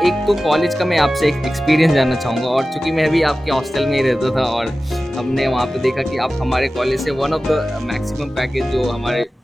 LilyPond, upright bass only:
\new Staff \with { instrumentName = "Upright bass" } { \clef bass \time 4/4 \key aes \major \tempo 4 = 130 aes,,8. aes,4~ aes,16 des,8 c,4 des,8 | f,8. f4~ f16 ees,8 des,4 ees,8 | aes,,4 aes,,8 ees,8 des,8. aes,,8. c,8 | f,4 f,8 c,8 ees,8. bes,,8. a,,8 |
aes,,4 aes,,8 c,8 des,8. aes,,8. des8 | }